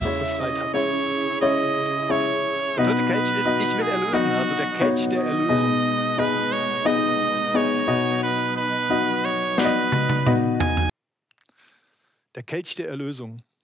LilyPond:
<<
  \new Staff \with { instrumentName = "Trumpet" } { \time 4/4 \key b \major \tempo 4 = 88 e''8 dis''8 cis''4 dis''4 cis''4 | b'8 b'4 gis'8 fis'4 r8 dis''8~ | dis''4 b'8 cis''8 dis''4 cis''4 | b'8 b'4 cis''8 b'4 r8 gis''8 | }
  \new Staff \with { instrumentName = "Grand piano" } { \time 4/4 \key b \major <gis cis' e' cis''>4 <gis cis' e' cis''>4 <gis cis' e' cis''>4 <gis cis' e' cis''>4 | <b dis' fis' dis''>4 <b dis' fis' dis''>4 <b dis' fis' dis''>4 <b dis' fis' cis''>4 | <b dis' gis' dis''>4 <b dis' gis' dis''>4 <b dis' gis' dis''>4 <b dis' gis' dis''>8 <b dis' fis' dis''>8~ | <b dis' fis' dis''>4 <b dis' fis' dis''>4 <b dis' fis' d'' dis''>4 <b dis' fis' dis''>4 | }
  \new Staff \with { instrumentName = "Grand piano" } { \clef bass \time 4/4 \key b \major cis4. r2 r8 | b,4. r2 r8 | b,4. r2 b,8~ | b,4 r2. | }
  \new Staff \with { instrumentName = "String section" } { \time 4/4 \key b \major << { <e' gis'>1 | <b dis'>1~ | <b dis'>1~ | <b dis'>1 | } \\ { <cis cis'>1 | fis1 | <b, gis>2.~ <b, gis>8 fis8~ | fis1 | } >> }
  \new DrumStaff \with { instrumentName = "Drums" } \drummode { \time 4/4 r4 r4 r4 r4 | r4 r4 r4 r4 | r4 r4 r4 r4 | r4 r4 sn8 tommh16 tommh16 toml8 tomfh16 tomfh16 | }
>>